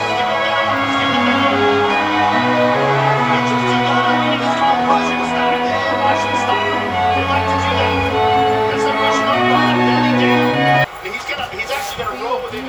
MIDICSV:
0, 0, Header, 1, 5, 480
1, 0, Start_track
1, 0, Key_signature, 4, "major"
1, 0, Tempo, 405954
1, 829, Time_signature, 3, 2, 24, 8
1, 2744, Tempo, 424929
1, 6104, Tempo, 404040
1, 12696, End_track
2, 0, Start_track
2, 0, Title_t, "Violin"
2, 0, Program_c, 0, 40
2, 0, Note_on_c, 0, 80, 60
2, 105, Note_on_c, 0, 78, 53
2, 123, Note_off_c, 0, 80, 0
2, 333, Note_off_c, 0, 78, 0
2, 340, Note_on_c, 0, 76, 54
2, 833, Note_on_c, 0, 77, 70
2, 851, Note_off_c, 0, 76, 0
2, 2021, Note_off_c, 0, 77, 0
2, 2241, Note_on_c, 0, 80, 80
2, 2336, Note_off_c, 0, 80, 0
2, 2503, Note_on_c, 0, 78, 67
2, 2598, Note_off_c, 0, 78, 0
2, 2744, Note_on_c, 0, 76, 67
2, 2835, Note_off_c, 0, 76, 0
2, 2978, Note_on_c, 0, 75, 63
2, 3211, Note_off_c, 0, 75, 0
2, 3223, Note_on_c, 0, 73, 58
2, 3313, Note_off_c, 0, 73, 0
2, 3454, Note_on_c, 0, 76, 50
2, 3688, Note_off_c, 0, 76, 0
2, 3695, Note_on_c, 0, 78, 57
2, 4901, Note_off_c, 0, 78, 0
2, 4915, Note_on_c, 0, 75, 39
2, 5142, Note_off_c, 0, 75, 0
2, 5149, Note_on_c, 0, 76, 58
2, 5239, Note_off_c, 0, 76, 0
2, 5389, Note_on_c, 0, 78, 47
2, 5479, Note_off_c, 0, 78, 0
2, 5638, Note_on_c, 0, 80, 52
2, 6105, Note_on_c, 0, 78, 53
2, 6123, Note_off_c, 0, 80, 0
2, 6576, Note_off_c, 0, 78, 0
2, 6583, Note_on_c, 0, 76, 56
2, 7066, Note_on_c, 0, 80, 53
2, 7084, Note_off_c, 0, 76, 0
2, 7541, Note_on_c, 0, 83, 57
2, 7559, Note_off_c, 0, 80, 0
2, 7776, Note_off_c, 0, 83, 0
2, 7783, Note_on_c, 0, 76, 50
2, 7878, Note_off_c, 0, 76, 0
2, 8029, Note_on_c, 0, 78, 67
2, 8256, Note_on_c, 0, 80, 58
2, 8274, Note_off_c, 0, 78, 0
2, 8495, Note_off_c, 0, 80, 0
2, 8502, Note_on_c, 0, 81, 62
2, 8959, Note_on_c, 0, 80, 60
2, 8977, Note_off_c, 0, 81, 0
2, 9433, Note_off_c, 0, 80, 0
2, 9440, Note_on_c, 0, 78, 71
2, 9914, Note_off_c, 0, 78, 0
2, 9920, Note_on_c, 0, 81, 65
2, 10412, Note_on_c, 0, 85, 67
2, 10430, Note_off_c, 0, 81, 0
2, 10652, Note_off_c, 0, 85, 0
2, 10887, Note_on_c, 0, 78, 79
2, 10982, Note_off_c, 0, 78, 0
2, 11147, Note_on_c, 0, 80, 72
2, 11374, Note_off_c, 0, 80, 0
2, 11381, Note_on_c, 0, 81, 82
2, 11850, Note_off_c, 0, 81, 0
2, 11868, Note_on_c, 0, 80, 74
2, 12333, Note_on_c, 0, 78, 88
2, 12350, Note_off_c, 0, 80, 0
2, 12576, Note_on_c, 0, 80, 78
2, 12593, Note_off_c, 0, 78, 0
2, 12696, Note_off_c, 0, 80, 0
2, 12696, End_track
3, 0, Start_track
3, 0, Title_t, "Viola"
3, 0, Program_c, 1, 41
3, 0, Note_on_c, 1, 64, 42
3, 830, Note_on_c, 1, 61, 48
3, 848, Note_off_c, 1, 64, 0
3, 1309, Note_on_c, 1, 59, 58
3, 1327, Note_off_c, 1, 61, 0
3, 1547, Note_on_c, 1, 61, 52
3, 1564, Note_off_c, 1, 59, 0
3, 1781, Note_off_c, 1, 61, 0
3, 1788, Note_on_c, 1, 61, 50
3, 2251, Note_off_c, 1, 61, 0
3, 2258, Note_on_c, 1, 63, 50
3, 3223, Note_on_c, 1, 64, 48
3, 3240, Note_off_c, 1, 63, 0
3, 3699, Note_off_c, 1, 64, 0
3, 3706, Note_on_c, 1, 64, 38
3, 4142, Note_off_c, 1, 64, 0
3, 4196, Note_on_c, 1, 66, 47
3, 4286, Note_off_c, 1, 66, 0
3, 4433, Note_on_c, 1, 64, 40
3, 4688, Note_on_c, 1, 63, 43
3, 4705, Note_off_c, 1, 64, 0
3, 4929, Note_on_c, 1, 61, 37
3, 4946, Note_off_c, 1, 63, 0
3, 5170, Note_off_c, 1, 61, 0
3, 5633, Note_on_c, 1, 68, 40
3, 6068, Note_off_c, 1, 68, 0
3, 6109, Note_on_c, 1, 71, 46
3, 6573, Note_off_c, 1, 71, 0
3, 6581, Note_on_c, 1, 73, 44
3, 7075, Note_on_c, 1, 71, 53
3, 7093, Note_off_c, 1, 73, 0
3, 7556, Note_on_c, 1, 68, 45
3, 7573, Note_off_c, 1, 71, 0
3, 8026, Note_off_c, 1, 68, 0
3, 8033, Note_on_c, 1, 73, 48
3, 8971, Note_on_c, 1, 71, 52
3, 8989, Note_off_c, 1, 73, 0
3, 9451, Note_off_c, 1, 71, 0
3, 9458, Note_on_c, 1, 69, 53
3, 10391, Note_off_c, 1, 69, 0
3, 10408, Note_on_c, 1, 76, 63
3, 10893, Note_on_c, 1, 75, 54
3, 10911, Note_off_c, 1, 76, 0
3, 11372, Note_on_c, 1, 73, 66
3, 11390, Note_off_c, 1, 75, 0
3, 11844, Note_on_c, 1, 71, 66
3, 11862, Note_off_c, 1, 73, 0
3, 12328, Note_off_c, 1, 71, 0
3, 12335, Note_on_c, 1, 75, 71
3, 12696, Note_off_c, 1, 75, 0
3, 12696, End_track
4, 0, Start_track
4, 0, Title_t, "Violin"
4, 0, Program_c, 2, 40
4, 0, Note_on_c, 2, 71, 40
4, 339, Note_off_c, 2, 71, 0
4, 346, Note_on_c, 2, 73, 43
4, 819, Note_off_c, 2, 73, 0
4, 835, Note_on_c, 2, 73, 45
4, 1766, Note_off_c, 2, 73, 0
4, 1787, Note_on_c, 2, 68, 53
4, 2253, Note_off_c, 2, 68, 0
4, 2261, Note_on_c, 2, 71, 57
4, 3214, Note_on_c, 2, 68, 49
4, 3231, Note_off_c, 2, 71, 0
4, 3465, Note_on_c, 2, 69, 41
4, 3482, Note_off_c, 2, 68, 0
4, 3707, Note_off_c, 2, 69, 0
4, 3715, Note_on_c, 2, 71, 38
4, 4673, Note_off_c, 2, 71, 0
4, 4701, Note_on_c, 2, 71, 35
4, 4940, Note_off_c, 2, 71, 0
4, 5157, Note_on_c, 2, 64, 35
4, 5410, Note_on_c, 2, 59, 33
4, 5427, Note_off_c, 2, 64, 0
4, 5641, Note_on_c, 2, 64, 34
4, 5658, Note_off_c, 2, 59, 0
4, 5866, Note_on_c, 2, 59, 31
4, 5883, Note_off_c, 2, 64, 0
4, 6096, Note_off_c, 2, 59, 0
4, 6103, Note_on_c, 2, 64, 37
4, 6352, Note_on_c, 2, 59, 32
4, 6370, Note_off_c, 2, 64, 0
4, 6591, Note_off_c, 2, 59, 0
4, 6601, Note_on_c, 2, 64, 43
4, 6832, Note_on_c, 2, 59, 38
4, 6850, Note_off_c, 2, 64, 0
4, 7073, Note_on_c, 2, 64, 41
4, 7090, Note_off_c, 2, 59, 0
4, 7332, Note_on_c, 2, 59, 36
4, 7349, Note_off_c, 2, 64, 0
4, 7555, Note_off_c, 2, 59, 0
4, 7563, Note_on_c, 2, 64, 42
4, 7804, Note_on_c, 2, 59, 37
4, 7821, Note_off_c, 2, 64, 0
4, 8039, Note_off_c, 2, 59, 0
4, 8060, Note_on_c, 2, 57, 43
4, 8303, Note_on_c, 2, 61, 38
4, 8321, Note_off_c, 2, 57, 0
4, 8528, Note_on_c, 2, 57, 45
4, 8545, Note_off_c, 2, 61, 0
4, 8761, Note_on_c, 2, 61, 41
4, 8779, Note_off_c, 2, 57, 0
4, 8977, Note_off_c, 2, 61, 0
4, 8984, Note_on_c, 2, 57, 42
4, 9226, Note_on_c, 2, 61, 43
4, 9244, Note_off_c, 2, 57, 0
4, 9463, Note_off_c, 2, 61, 0
4, 9472, Note_on_c, 2, 57, 48
4, 9727, Note_on_c, 2, 61, 43
4, 9745, Note_off_c, 2, 57, 0
4, 9932, Note_on_c, 2, 57, 46
4, 9950, Note_off_c, 2, 61, 0
4, 10179, Note_on_c, 2, 61, 41
4, 10197, Note_off_c, 2, 57, 0
4, 10397, Note_off_c, 2, 61, 0
4, 10404, Note_on_c, 2, 57, 51
4, 10663, Note_on_c, 2, 61, 44
4, 10681, Note_off_c, 2, 57, 0
4, 10891, Note_off_c, 2, 61, 0
4, 10898, Note_on_c, 2, 66, 51
4, 11153, Note_on_c, 2, 63, 47
4, 11171, Note_off_c, 2, 66, 0
4, 11382, Note_on_c, 2, 66, 50
4, 11400, Note_off_c, 2, 63, 0
4, 11639, Note_on_c, 2, 63, 44
4, 11657, Note_off_c, 2, 66, 0
4, 11868, Note_off_c, 2, 63, 0
4, 11873, Note_on_c, 2, 66, 54
4, 12107, Note_on_c, 2, 63, 47
4, 12125, Note_off_c, 2, 66, 0
4, 12344, Note_off_c, 2, 63, 0
4, 12349, Note_on_c, 2, 61, 56
4, 12579, Note_on_c, 2, 64, 48
4, 12596, Note_off_c, 2, 61, 0
4, 12696, Note_off_c, 2, 64, 0
4, 12696, End_track
5, 0, Start_track
5, 0, Title_t, "Cello"
5, 0, Program_c, 3, 42
5, 0, Note_on_c, 3, 45, 45
5, 786, Note_off_c, 3, 45, 0
5, 825, Note_on_c, 3, 44, 53
5, 2229, Note_off_c, 3, 44, 0
5, 2262, Note_on_c, 3, 44, 57
5, 2754, Note_on_c, 3, 47, 53
5, 2771, Note_off_c, 3, 44, 0
5, 3210, Note_off_c, 3, 47, 0
5, 3217, Note_on_c, 3, 49, 45
5, 3700, Note_on_c, 3, 47, 42
5, 3717, Note_off_c, 3, 49, 0
5, 4679, Note_off_c, 3, 47, 0
5, 4686, Note_on_c, 3, 47, 33
5, 4932, Note_off_c, 3, 47, 0
5, 5161, Note_on_c, 3, 40, 39
5, 6536, Note_off_c, 3, 40, 0
5, 6584, Note_on_c, 3, 44, 46
5, 8006, Note_off_c, 3, 44, 0
5, 8040, Note_on_c, 3, 42, 47
5, 9433, Note_off_c, 3, 42, 0
5, 9458, Note_on_c, 3, 45, 53
5, 10863, Note_off_c, 3, 45, 0
5, 10894, Note_on_c, 3, 47, 64
5, 12310, Note_off_c, 3, 47, 0
5, 12331, Note_on_c, 3, 49, 65
5, 12696, Note_off_c, 3, 49, 0
5, 12696, End_track
0, 0, End_of_file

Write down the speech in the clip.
though. Oleinik is going Russian style. He's going Russian style. They like to do that. That's that Russian armbar, that belly down. And he's gonna, he's actually gonna roll with it.